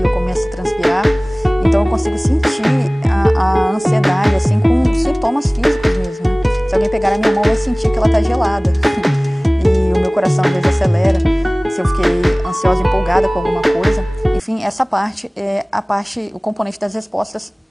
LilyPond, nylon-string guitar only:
\new Staff \with { instrumentName = "Nylon-string guitar" } { \time 4/4 \key fis \minor \tempo 4 = 150 b'8. a'8. gis'8 a'8 a'4 fis'8 | e'8 fis'8 gis'4 gis'8 gis'4 e'8 | a'8. gis'8. fis'8 gis'8 gis'4 e'8 | e'8 fis'8 gis'4 a'8 a'4 fis'8 |
b'8. a'8. gis'8 a'8 a'4 fis'8 | e'8 fis'8 gis'4 gis'8 gis'4 e'8 | a'8. gis'8. fis'8 gis'8 gis'4 e'8 | e'8 fis'8 gis'4 a'8 a'4 fis'8 |
b'8. a'8. gis'8 a'8 a'4 fis'8 | }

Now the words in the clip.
eu começo a transpirar, então eu consigo sentir a, a, ansiedade assim com sintomas físicos mesmo, né? Se alguém pegar a minha mão vai sentir que ela está gelada e o meu coração às vezes acelera se eu fiquei ansiosa, empolgada com alguma coisa. Enfim, essa parte é a parte, o componente das respostas